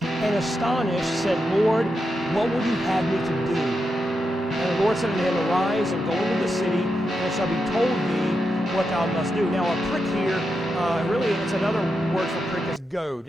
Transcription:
\new Staff \with { instrumentName = "Overdriven electric guitar" } { \time 4/4 \key e \minor \tempo 4 = 94 <e b e' g'>4. <e b e' g'>4. <e b e' g'>4 | <e b e' g'>4. <e b e' g'>4. <e b e' g'>4 | <fis a cis' fis'>4. <fis a cis' fis'>4. <fis a cis' fis'>4 | <fis a cis' fis'>4. <fis a cis' fis'>4. <fis a cis' fis'>4 |
<e g b e'>4. <e g b e'>4. <e g b e'>4 | }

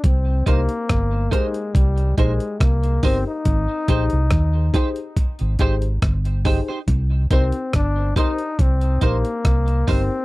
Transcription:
<<
  \new Staff \with { instrumentName = "Clean electric guitar" } { \time 4/4 \key c \minor \tempo 4 = 70 r8 <ees' bes' c''>16 r8. <ees' bes' c''>16 r8. <ees' bes' c''>16 r8. <ees' bes' c''>16 r16 | r8 <ees' g' c''>16 r8. <ees' g' c''>16 r8. <ees' g' c''>16 r8. <ees' g' c''>16 <ees' g' c''>16 | r8 <ees' bes' c''>16 r8. <ees' bes' c''>16 r8. <ees' bes' c''>16 r8. <ees' bes' c''>16 r16 | }
  \new Staff \with { instrumentName = "Upright piano" } { \time 4/4 \key c \minor r8 <ees' g' bes' c''>16 r8 <bes' c''>16 <ees' g' bes' c''>16 r8. <ees' g' bes' c''>16 r8. <ees' g' bes' c''>16 r16 | r8 <ees' g' aes' c''>16 r8 <aes' c''>16 <ees' g' aes' c''>16 r8. <ees' g' aes' c''>16 r8. <ees' g' aes' c''>16 r16 | r8 <ees' g' bes' c''>16 r8 <bes' c''>16 <ees' g' bes' c''>16 r8. <ees' g' bes' c''>16 r8. <ees' g' bes' c''>16 r16 | }
  \new Staff \with { instrumentName = "Trombone" } { \time 4/4 \key c \minor c'8 bes4 aes8 g8 aes8 bes8 c'16 ees'16~ | ees'4.~ ees'16 r2 r16 | r8 c'8 d'8 ees'8 c'8 bes4 c'8 | }
  \new Staff \with { instrumentName = "Fingered electric bass" } { \clef bass \time 4/4 \key c \minor c,8 c,16 r16 g,,8 r8 c,8 bes,,16 r16 c,8 g,,16 r16 | aes,,16 r16 bes,,16 c,16 ees,8 r8. aes,,16 aes,,8 g,,8. r16 | c,8 c,16 r16 g,,8 r8 c,8 bes,,16 r16 c,8 g,,16 r16 | }
  \new DrumStaff \with { instrumentName = "Drums" } \drummode { \time 4/4 <hh bd>8 <hh bd>16 hh16 <hh bd ss>8 <hh bd>16 hh16 <hh bd>16 hh16 <hh bd>16 hh16 <hh bd ss>16 hh16 <hho bd>8 | <hh bd>8 <hh bd>16 hh16 <hh bd ss>8 <hh bd>16 hh16 <hh bd>16 hh16 <hh bd>16 hh16 <hh bd ss>16 hh16 <hho bd>8 | <hh bd>8 <hh bd>16 hh16 <hh bd ss>8 <hh bd>16 hh16 <hh bd>16 hh16 <hh bd>16 hh16 <hh bd ss>16 hh16 <hho bd>8 | }
>>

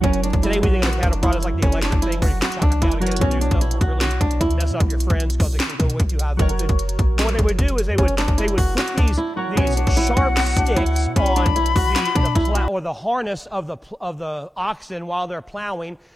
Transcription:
<<
  \new Staff \with { instrumentName = "Flute" } { \time 4/4 \key b \minor \tempo 4 = 151 r1 | r1 | r1 | r1 |
r1 | r1 | fis''1 | b''1 | }
  \new Staff \with { instrumentName = "Synth keys" } { \time 4/4 \key b \minor <fis fis' ais' cis''>1~ | <fis fis' ais' cis''>2.~ <fis fis' ais' cis''>8 <fis fis' ais' cis''>8 | <b, b fis' cis''>1~ | <b, b fis' cis''>1 |
<fis fis' ais' cis''>1~ | <fis fis' ais' cis''>2.~ <fis fis' ais' cis''>8 <fis fis' ais' cis''>8 | <b, b fis' cis''>1~ | <b, b fis' cis''>1 | }
  \new Staff \with { instrumentName = "Nylon-string guitar" } { \time 4/4 \key b \minor cis'8 d'8 e'8 fis'8 fis'8 d'8 e'4 | cis'8 d'8 e'8 fis'8 fis'8 d'8 e'8 fis'8 | cis'8 d'8 e'8 fis'8 fis'8 d'8 e'4 | r1 |
r1 | cis'8 d'8 e'8 fis'8 fis'8 d'8 e'8 fis'8 | cis'8 d'8 e'8 fis'8 fis'8 d'8 e'4 | cis'8 d'8 e'8 fis'8 fis'8 d'8 e'8 fis'8 | }
  \new Staff \with { instrumentName = "808-style bass" } { \clef bass \time 4/4 \key b \minor fis,,8. fis,,8. ais,,4 fis,,8 fis,,8. fis,16 | fis,,8. fis,,8. fis,,8 r8 cis,8 fis,,4 | b,,8. ais,,8. b,,4 b,,8 d,8. b,16 | b,,8. b,,8. b,,8 r8 b,8 b,,4 |
fis,,8. fis,,8. ais,,4 fis,,8 fis,,8. fis,16 | fis,,8. fis,,8. fis,,8 r8 cis,8 r4 | b,,8. ais,,8. b,,4 b,,8 d,8. b,16 | b,,8. b,,8. b,,8 r8 b,8 b,,4 | }
  \new DrumStaff \with { instrumentName = "Drums" } \drummode { \time 4/4 <hh bd>16 hh16 hh16 <hh bd>16 hh16 hh16 <hh bd>8 <hc hh sn>16 hh16 <hh bd>16 hh16 <hh bd>16 hh16 hh8 | <hh bd>16 hh16 <hc hh sn>16 <hh bd>16 hh16 hh16 <hho bd>8 <hc hh sn>16 hh16 <hh bd>16 hh16 <hh bd>16 hh16 hh32 hh32 hh32 hh32 | <hh bd>16 hh16 hh16 <hh bd>16 hh16 hh16 <hh bd>8 <hc hh sn>16 hh16 <hh bd>16 hh16 <hh bd>16 hh16 hh8 | <hh bd>16 hh16 hh16 <hh bd>16 hh16 hh16 <hho bd>8 <hc hh sn>16 hh16 <hh bd>16 hh16 <hh bd>16 hh16 hh8 |
<hh bd>16 hh16 hh16 <hh bd>16 hh16 hh16 <hh bd>8 <hc hh sn>16 hh16 <hh bd>16 hh16 <hh bd>16 hh16 hh8 | <hh bd>16 hh16 <hc hh sn>16 <hh bd>16 hh16 hh16 <hho bd>8 <hc hh sn>16 hh16 <hh bd>16 hh16 r4 | <hh bd>16 hh16 hh16 <hh bd>16 hh16 hh16 <hh bd>8 <hc hh sn>16 hh16 <hh bd>16 hh16 <hh bd>16 hh16 hh8 | <hh bd>16 hh16 hh16 <hh bd>16 hh16 hh16 <hho bd>8 <hc hh sn>16 hh16 <hh bd>16 hh16 <hh bd>16 hh16 hh8 | }
>>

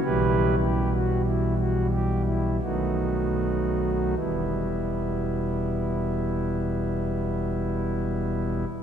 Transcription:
<<
  \new Staff \with { instrumentName = "Pipe organ" } { \time 3/4 \key e \minor \tempo 4 = 39 <e' g' b'>8 g'16 fis'16 e'16 fis'16 g'16 e'16 <b dis' fis'>4 | <e, b, g b e'>2. | }
  \new Staff \with { instrumentName = "Pipe organ" } { \clef bass \time 3/4 \key e \minor <b,, b, e g>2 <b,, b, dis fis a>4 | e,,2. | }
>>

